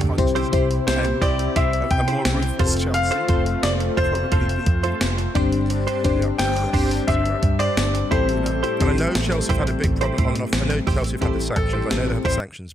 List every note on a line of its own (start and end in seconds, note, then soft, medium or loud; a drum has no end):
0.00 0.15 D3 medium
0.00 0.14 D4 medium
0.00 2.56 G4 medium
0.00 0.15 A4 medium
0.00 muted clean electric guitar stroke soft
0.00 closed hi-hat medium
0.00 floor tom medium
0.18 0.43 C2 loud
0.18 2.57 C3 medium
0.18 1.18 C3 medium
0.18 0.50 C4 medium
0.18 5.32 C4 medium
0.18 0.51 E4 medium
0.18 2.57 E4 medium
0.18 0.51 G4 medium
0.18 0.51 C5 medium
0.18 muted clean electric guitar stroke soft
0.18 kick medium
0.18 closed hi-hat medium
0.35 0.51 E4 medium
0.35 0.52 G4 medium
0.35 0.52 C5 medium
0.35 closed hi-hat medium
0.52 0.78 C2 loud
0.52 1.82 C4 medium
0.52 0.69 E4 medium
0.52 1.82 E4 medium
0.52 1.82 G4 medium
0.52 0.69 G4 medium
0.52 1.83 C5 loud
0.52 0.69 C5 medium
0.52 kick medium
0.52 closed hi-hat medium
0.70 muted clean electric guitar stroke soft
0.70 closed hi-hat soft
0.87 1.12 C2 loud
0.87 1.02 C4 loud
0.87 1.02 E4 loud
0.87 1.02 G4 loud
0.87 1.23 C5 medium
0.87 snare loud
0.87 closed hi-hat medium
0.87 tambourine medium
1.04 muted clean electric guitar stroke medium
1.04 closed hi-hat medium
1.22 1.47 C2 loud
1.22 1.51 C4 loud
1.22 1.42 E4 medium
1.22 1.51 E4 loud
1.22 1.51 G4 loud
1.22 1.38 G4 medium
1.22 1.38 C5 loud
1.22 1.57 D5 medium
1.22 kick medium
1.22 closed hi-hat medium
1.39 muted clean electric guitar stroke soft
1.39 closed hi-hat medium
1.56 1.81 C2 loud
1.56 1.76 E4 medium
1.56 1.73 G4 medium
1.56 1.72 C5 loud
1.56 1.92 E5 loud
1.56 kick medium
1.56 closed hi-hat medium
1.73 muted clean electric guitar stroke soft
1.73 closed hi-hat soft
1.91 2.16 C3 loud
1.91 2.56 G5 loud
1.91 muted clean electric guitar stroke soft
1.91 kick medium
1.91 closed hi-hat medium
2.08 2.24 E4 medium
2.08 2.24 G4 medium
2.08 2.24 C5 medium
2.08 closed hi-hat medium
2.25 2.50 C2 loud
2.25 snare loud
2.25 closed hi-hat medium
2.25 tambourine medium
2.42 muted clean electric guitar stroke soft
2.42 closed hi-hat medium
2.59 3.09 F1 loud
2.59 5.33 A3 medium
2.59 3.24 C4 medium
2.59 2.80 F4 medium
2.59 3.24 F4 medium
2.59 5.33 F4 medium
2.59 2.66 G4 medium
2.59 2.76 A4 medium
2.59 2.75 C5 medium
2.59 3.25 C5 medium
2.59 kick loud
2.59 closed hi-hat medium
2.66 3.28 A4 medium
2.77 muted clean electric guitar stroke soft
2.77 closed hi-hat medium
2.94 3.59 F5 loud
2.94 muted clean electric guitar stroke soft
2.94 closed hi-hat medium
3.11 3.27 F4 medium
3.11 3.28 A4 medium
3.11 3.28 C5 medium
3.11 closed hi-hat soft
3.28 3.54 F1 loud
3.28 4.58 C4 medium
3.28 3.44 F4 medium
3.28 4.58 F4 medium
3.28 3.45 A4 medium
3.28 4.58 A4 medium
3.28 3.45 C5 medium
3.28 4.58 C5 medium
3.28 kick medium
3.28 closed hi-hat medium
3.46 muted clean electric guitar stroke soft
3.46 closed hi-hat soft
3.63 3.88 F1 loud
3.63 3.71 D5 loud
3.63 snare loud
3.63 closed hi-hat medium
3.63 tambourine medium
3.80 muted clean electric guitar stroke medium
3.80 closed hi-hat medium
3.97 4.22 F1 loud
3.97 4.18 F4 medium
3.97 4.14 A4 loud
3.97 5.31 C5 medium
3.97 4.13 C5 loud
3.97 kick medium
3.97 closed hi-hat medium
4.15 muted clean electric guitar stroke medium
4.15 closed hi-hat medium
4.32 4.57 F1 loud
4.32 4.52 F4 medium
4.32 4.49 A4 medium
4.32 4.48 C5 medium
4.32 kick medium
4.32 closed hi-hat medium
4.49 muted clean electric guitar stroke soft
4.49 closed hi-hat soft
4.66 4.92 F2 medium
4.66 muted clean electric guitar stroke soft
4.66 kick medium
4.66 closed hi-hat medium
4.83 5.00 F4 medium
4.83 5.00 A4 medium
4.83 4.99 C5 medium
4.83 closed hi-hat medium
5.01 5.26 F1 loud
5.01 snare loud
5.01 closed hi-hat medium
5.01 tambourine medium
5.18 muted clean electric guitar stroke soft
5.18 closed hi-hat medium
5.35 5.85 G1 loud
5.35 6.35 G2 medium
5.35 11.18 G3 medium
5.35 6.00 C4 loud
5.35 6.00 D4 medium
5.35 5.56 D4 medium
5.35 6.00 G4 medium
5.35 5.52 G4 medium
5.35 6.01 C5 loud
5.35 5.51 C5 loud
5.35 kick loud
5.35 closed hi-hat medium
5.53 muted clean electric guitar stroke soft
5.53 closed hi-hat medium
5.70 muted clean electric guitar stroke soft
5.70 closed hi-hat medium
5.87 6.03 D4 medium
5.87 6.04 G4 medium
5.87 6.04 C5 medium
5.87 closed hi-hat medium
6.04 6.30 G1 loud
6.04 7.34 C4 medium
6.04 6.20 D4 medium
6.04 7.34 D4 medium
6.04 6.21 G4 medium
6.04 7.34 G4 medium
6.04 7.34 C5 medium
6.04 6.20 C5 medium
6.04 kick medium
6.04 closed hi-hat medium
6.21 muted clean electric guitar stroke soft
6.21 closed hi-hat soft
6.38 6.64 G1 loud
6.38 6.54 C4 loud
6.38 6.54 D4 loud
6.38 6.54 G4 loud
6.38 7.10 G5 loud
6.38 snare loud
6.38 closed hi-hat medium
6.38 tambourine medium
6.56 muted clean electric guitar stroke medium
6.56 closed hi-hat medium
6.73 6.98 G1 loud
6.73 7.03 C4 loud
6.73 6.94 D4 medium
6.73 7.03 D4 loud
6.73 6.90 G4 medium
6.73 7.03 G4 loud
6.73 6.89 C5 medium
6.73 kick medium
6.73 closed hi-hat medium
6.90 muted clean electric guitar stroke medium
6.90 closed hi-hat medium
7.07 7.33 G1 loud
7.07 7.28 D4 medium
7.07 7.24 G4 medium
7.07 7.24 C5 medium
7.07 7.61 E5 loud
7.07 kick medium
7.07 closed hi-hat medium
7.25 muted clean electric guitar stroke medium
7.25 closed hi-hat soft
7.42 7.68 G2 loud
7.42 muted clean electric guitar stroke soft
7.42 kick medium
7.42 closed hi-hat medium
7.59 7.76 D4 medium
7.59 7.76 G4 medium
7.59 7.75 C5 medium
7.59 8.13 D5 loud
7.59 closed hi-hat medium
7.77 8.02 G1 loud
7.77 snare loud
7.77 closed hi-hat medium
7.77 tambourine medium
7.94 muted clean electric guitar stroke soft
7.94 closed hi-hat medium
8.11 8.61 A1 loud
8.11 9.11 A2 medium
8.11 11.19 A3 medium
8.11 8.76 C4 medium
8.11 8.32 E4 medium
8.11 8.76 E4 medium
8.11 8.28 G4 medium
8.11 8.76 G4 medium
8.11 8.77 A4 medium
8.11 10.14 C5 medium
8.11 8.27 C5 medium
8.11 kick loud
8.11 closed hi-hat medium
8.28 muted clean electric guitar stroke soft
8.28 closed hi-hat medium
8.46 muted clean electric guitar stroke soft
8.46 closed hi-hat medium
8.63 8.79 E4 medium
8.63 8.79 G4 medium
8.63 8.80 C5 medium
8.63 closed hi-hat soft
8.80 9.06 A1 medium
8.80 10.10 C4 medium
8.80 8.96 E4 medium
8.80 10.10 E4 medium
8.80 8.96 G4 medium
8.80 10.10 G4 medium
8.80 10.10 A4 medium
8.80 8.96 C5 medium
8.80 kick medium
8.80 closed hi-hat medium
8.97 muted clean electric guitar stroke medium
8.97 closed hi-hat soft
9.15 9.40 A1 loud
9.15 snare loud
9.15 closed hi-hat medium
9.15 tambourine medium
9.32 muted clean electric guitar stroke soft
9.32 closed hi-hat medium
9.49 9.74 A1 loud
9.49 9.70 E4 medium
9.49 9.66 G4 loud
9.49 9.65 C5 loud
9.49 kick medium
9.49 closed hi-hat medium
9.66 muted clean electric guitar stroke soft
9.66 closed hi-hat medium
9.84 10.09 A1 loud
9.84 muted clean electric guitar stroke soft
9.84 kick medium
9.84 closed hi-hat medium
10.01 10.17 E4 medium
10.01 10.18 G4 medium
10.01 10.18 C5 medium
10.01 closed hi-hat soft
10.18 10.43 A2 medium
10.18 10.34 E4 medium
10.18 10.34 G4 medium
10.18 10.34 C5 medium
10.18 kick medium
10.18 closed hi-hat medium
10.35 muted clean electric guitar stroke medium
10.35 closed hi-hat medium
10.53 10.78 A1 loud
10.53 snare loud
10.53 closed hi-hat medium
10.53 tambourine medium
10.70 muted clean electric guitar stroke soft
10.70 closed hi-hat medium
10.87 11.12 A1 loud
10.87 11.07 E4 medium
10.87 11.04 G4 medium
10.87 11.03 C5 medium
10.87 kick loud
10.87 open hi-hat medium
11.04 muted clean electric guitar stroke soft
11.04 closed hi-hat medium
11.21 11.47 A1 loud
11.21 12.21 A2 medium
11.21 12.40 G3 medium
11.21 12.40 C4 medium
11.21 11.42 E4 medium
11.21 12.40 E4 medium
11.21 12.40 G4 medium
11.21 11.38 G4 medium
11.21 12.40 A4 medium
11.21 11.38 C5 medium
11.21 kick medium
11.21 closed hi-hat medium
11.39 muted clean electric guitar stroke soft
11.56 11.81 A1 loud
11.56 12.27 A4 medium
11.56 muted clean electric guitar stroke soft
11.56 kick medium
11.56 closed hi-hat medium
11.73 11.90 E4 soft
11.73 11.89 G4 soft
11.73 11.89 C5 medium
11.91 12.16 A1 loud
11.91 snare loud
11.91 closed hi-hat medium
12.08 muted clean electric guitar stroke soft
12.25 12.40 A1 medium
12.25 12.40 E4 medium
12.25 12.40 G4 medium
12.25 12.40 C5 medium
12.25 kick medium
12.25 closed hi-hat medium